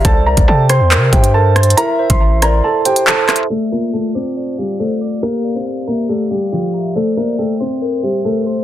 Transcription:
<<
  \new Staff \with { instrumentName = "Tine electric piano" } { \time 4/4 \key d \minor \tempo 4 = 139 c''8 e''8 g''8 c'''8 c''8 e''8 c''8 c'''8 | e'8 c''8 e''8 c'''8 a'8 c''8 a'8 c'''8 | r8 f'8 a''8 d'''8 d''8 f''8 d''8 d'''8 | g'8 d''8 f''8 bes''8 g'8 d''8 g'8 bes''8 |
c''8 e''8 g''8 c'''8 c''8 e''8 c''8 c'''8 | }
  \new Staff \with { instrumentName = "Soft synth lead" } { \time 4/4 \key d \minor d''4. c''8 bes'8 c''8 bes'8 c''8 | e''4. d''4 c''4 e''8 | r4. d''8 c''8 r8 c''8 d''8 | f''4. e''8 d''8 f''8 g''8 e''8 |
d''4. c''8 bes'8 c''8 bes'8 c''8 | }
  \new Staff \with { instrumentName = "Grand piano" } { \time 4/4 \key d \minor <a' a''>8 <bes' bes''>8 <a' a''>8 <c'' c'''>4 <g' g''>8 <a' a''>4 | <bes' bes''>8. <c'' c'''>8. <bes' bes''>8 <a' a''>8 <g' g''>8 <a' a''>4 | <a a'>8 <bes bes'>8 <a a'>8 <c' c''>4 <g g'>8 <a a'>4 | <bes bes'>8. <c' c''>8. <bes bes'>8 <a a'>8 <g g'>8 <f f'>4 |
<a a'>8 <bes bes'>8 <a a'>8 <c' c''>4 <g g'>8 <a a'>4 | }
  \new Staff \with { instrumentName = "808-style bass" } { \clef bass \time 4/4 \key d \minor c,8. c,16 c8. e,16. c16. g,4. | r8. a,,4~ a,,16 r2 | r1 | r1 |
r1 | }
  \new DrumStaff \with { instrumentName = "Drums" } \drummode { \time 4/4 <hh bd>8. <hh bd>16 r8 <hh ss>8 hc8 <hh bd>16 hh16 \tuplet 3/2 { r16 r16 r16 <hh ss>16 hh16 hh16 } | hh8. <hh bd>16 r8 <hh ss>8 r8 hh16 hh16 \tuplet 3/2 { hc16 r16 r16 <hc hh ss>16 hh16 hh16 } | r4 r4 r4 r4 | r4 r4 r4 r4 |
r4 r4 r4 r4 | }
>>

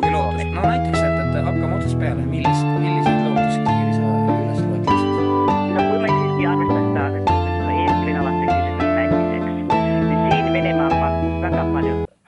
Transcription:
<<
  \new Staff \with { instrumentName = "Upright piano" } { \time 4/4 \key d \dorian \tempo 4 = 99 gis''4 f''8 e''4. r4 | a''4 g''8 f''8 a''4. r8 | b''4 a''8 g''8 b''4. r8 | a''4 a''4 f''8 e''4 r8 |
a''4 g''4 gis''4. r8 | }
  \new Staff \with { instrumentName = "Mandolin" } { \time 4/4 \key d \dorian r1 | f'4 d'8 d'8 f'4. r8 | g'4 d'8 e'8 g'4. r8 | f'4 f'4 d'8 a4 r8 |
e'4 e'4 e'4. r8 | }
  \new Staff \with { instrumentName = "Five-string banjo" } { \time 4/4 \key d \dorian r1 | d8 a8 <a d' f'>4 f'4 <a d' f'>8 a8 | d8 b8 <b d' g'>4 g'4 <b d' g'>8 b8 | d8 a8 <a d' f'>4 f'4 <a d' f'>8 a8 |
e8 a8 <a b e'>4 e4 <gis b e'>8 gis8 | }
  \new Staff \with { instrumentName = "Steel-string acoustic guitar" } { \time 4/4 \key d \dorian << { gis'4. gis'4 e'4. | a'8 f'4 a'2~ a'8 | <g b d' g'>8 d'4 g'4 d'4. | f'8 d'4 f'4 d'8 f'4 |
<e a e'>8 e'4 e'8 gis'8 e'4 gis'8 | } \\ { e,4 e4 b,4 b,8 c8 | d4 a4 a,4. f8 | g,4 g4 d4 a,8 g,8 | f,4 f4 f,4 f4 |
e,4 e4 e,4 e4 | } >> }
>>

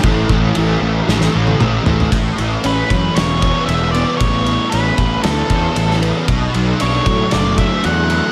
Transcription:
<<
  \new Staff \with { instrumentName = "Lead electric guitar" } { \time 4/4 \key a \major \tempo 4 = 116 r1 | r4 b'4 cis''4 e''8 d''8 | cis''4 b'4 a'4. r8 | r4 cis''4 d''8 e''8 fis''4 | }
  \new Staff \with { instrumentName = "Distorted electric guitar" } { \clef bass \time 4/4 \key a \major <a, e a>8 <e a>8 <a, e a>8 <e a>8 <a, e a>8 <e a>8 <a, e a>8 <e a>8 | a,8 e8 cis'8 e8 b8 cis'8 e8 b8 | a,8 e8 cis'8 e8 b8 cis'8 e8 b8 | b,8 fis8 d'8 fis8 a8 d'8 fis8 a8 | }
  \new Staff \with { instrumentName = "Fingered electric bass" } { \clef bass \time 4/4 \key a \major a,,8 a,,8 a,,8 a,,8 a,,8 a,,8 a,,8 a,,8 | a,,8 a,,8 a,,8 fis,8 e,,4 e,,4 | a,,4 a,,8 a,,8 d,8 e,8 a,,4 | b,,8 b,,8 b,,8 a,8 fis,,4 e,4 | }
  \new DrumStaff \with { instrumentName = "Drums" } \drummode { \time 4/4 <cymc bd>8 bd8 cymc4 sn16 sn8 tommh16 toml8 tomfh16 tomfh16 | <bd cymr>8 cymr8 cymr8 <bd cymr>8 <cymr sn>8 <bd cymr>8 cymr8 cymr8 | <bd cymr>8 cymr8 cymr8 <bd cymr>8 <cymr sn>8 <bd cymr>8 cymr16 sn16 cymr8 | <bd cymr>8 cymr8 cymr8 <bd cymr>8 <cymr sn>8 <bd cymr>8 cymr8 cymr8 | }
>>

